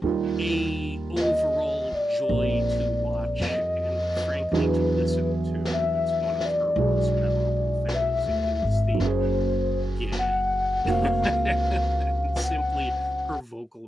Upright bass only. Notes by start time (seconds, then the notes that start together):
0.02 D#2
1.91 muted upright bass stroke
2.29 A#1
3.40 F2
4.52 E2
6.76 B1
8.26 D2
8.62 G#1
9.00 F#1
10.85 F1
11.22 C#2